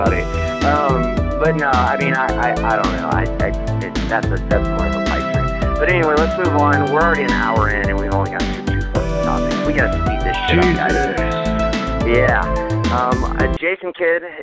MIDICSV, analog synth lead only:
0, 0, Header, 1, 2, 480
1, 0, Start_track
1, 0, Key_signature, 1, "minor"
1, 0, Tempo, 555556
1, 55, Time_signature, 4, 2, 24, 8
1, 11724, End_track
2, 0, Start_track
2, 0, Title_t, "Analog synth lead"
2, 0, Program_c, 0, 81
2, 54, Note_on_c, 0, 76, 97
2, 278, Note_off_c, 0, 76, 0
2, 293, Note_on_c, 0, 76, 103
2, 1015, Note_on_c, 0, 74, 94
2, 1027, Note_off_c, 0, 76, 0
2, 1255, Note_on_c, 0, 76, 109
2, 1268, Note_off_c, 0, 74, 0
2, 1977, Note_on_c, 0, 78, 118
2, 1990, Note_off_c, 0, 76, 0
2, 2211, Note_off_c, 0, 78, 0
2, 2216, Note_on_c, 0, 76, 104
2, 2708, Note_off_c, 0, 76, 0
2, 2708, Note_on_c, 0, 74, 104
2, 2901, Note_off_c, 0, 74, 0
2, 3895, Note_on_c, 0, 76, 93
2, 4118, Note_off_c, 0, 76, 0
2, 4135, Note_on_c, 0, 76, 101
2, 4856, Note_on_c, 0, 74, 95
2, 4868, Note_off_c, 0, 76, 0
2, 5095, Note_on_c, 0, 76, 107
2, 5108, Note_off_c, 0, 74, 0
2, 5817, Note_on_c, 0, 79, 109
2, 5829, Note_off_c, 0, 76, 0
2, 6056, Note_on_c, 0, 83, 115
2, 6068, Note_off_c, 0, 79, 0
2, 6775, Note_off_c, 0, 83, 0
2, 7735, Note_on_c, 0, 74, 108
2, 8456, Note_on_c, 0, 76, 103
2, 8469, Note_off_c, 0, 74, 0
2, 8691, Note_off_c, 0, 76, 0
2, 8696, Note_on_c, 0, 79, 117
2, 9024, Note_off_c, 0, 79, 0
2, 9024, Note_on_c, 0, 78, 117
2, 9175, Note_off_c, 0, 78, 0
2, 9175, Note_on_c, 0, 78, 111
2, 9655, Note_on_c, 0, 76, 109
2, 9668, Note_off_c, 0, 78, 0
2, 10010, Note_off_c, 0, 76, 0
2, 10015, Note_on_c, 0, 76, 99
2, 10350, Note_off_c, 0, 76, 0
2, 10377, Note_on_c, 0, 74, 97
2, 10616, Note_on_c, 0, 72, 87
2, 10629, Note_off_c, 0, 74, 0
2, 11336, Note_off_c, 0, 72, 0
2, 11724, End_track
0, 0, End_of_file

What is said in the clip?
everybody. Um, but no, I mean, I I, I don't know. I I it, that's a that's more of a pipe dream. But anyway, let's move on. We're already an hour in, and we've only gotten through two fucking topics. We got to speed this shit up, guys. Yeah. Um, uh, Jason Kidd,